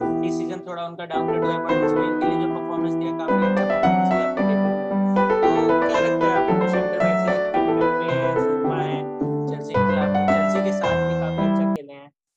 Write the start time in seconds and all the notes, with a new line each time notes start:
0.01 E3 B3 E4 G4
1.14 E3 B3 E4 G4
1.28 A4
1.42 E4 B4
1.69 D#3 B3 F#4 C5
1.82 A4
1.96 D#4 B4
2.22 E3 B3 E4 G4
2.50 E4
2.77 E3
3.03 E4
3.28 G3 B3 D4 B4
3.42 C5
3.57 G4 D5
3.70 E5
3.83 F#3 C4 D4 F#5
4.11 F#4 E5
4.37 G3 B3 D4 D5
4.64 G4
4.91 G3
5.16 G4 B4
5.30 A4
5.43 E3 B3 E4 G4
5.55 A4
5.69 E4 B4
5.82 D5
5.94 E3 C5
6.21 E4 B4
6.36 G4
6.48 F#3 A3 D4 A4
6.61 C5
6.73 F#4 D5
7.00 F#3 E5
7.28 F#4 D5
7.54 E3 B3 E4 G4
7.68 A4
7.81 E4 B4
8.09 C3 C4 E4 C5
8.23 B4
8.36 C4 A4
8.64 D3 B3 D4 G4
8.72 F#4
8.78 G4
8.92 D4
9.21 D3 A3 D4
9.48 D4
9.74 G2 B4
9.89 C5
10.01 D5
10.15 F#5
10.28 G3 D4 E5
10.55 D5
10.83 E2 C5
11.38 G3 E4